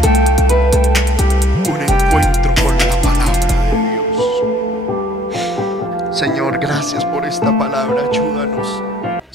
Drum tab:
HH |x--x--x--x--x-----x--x--x--x--x--x--x-----x-----|x--x--x--x--x-----o--x--x--x--x--x--x-x-x-x-----|------------------------------------------------|------------------------------------------------|
CP |------------------------x-----------------------|------------------x-----x-----------------------|------------------------------------------------|------------------------------------------------|

HH |------------------------------------------------|
CP |------------------------------------------------|